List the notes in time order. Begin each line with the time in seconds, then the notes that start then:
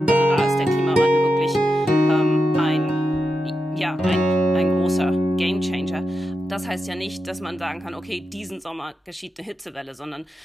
Already playing: F#3
0.08 C#3 A#4
0.38 G#4
0.67 F#4
0.96 A#4
1.55 G#4
1.87 D#3 F#4
2.54 C#4 D#4
2.89 D#4
3.99 F#2
4.04 F#3
4.09 C#4 F#4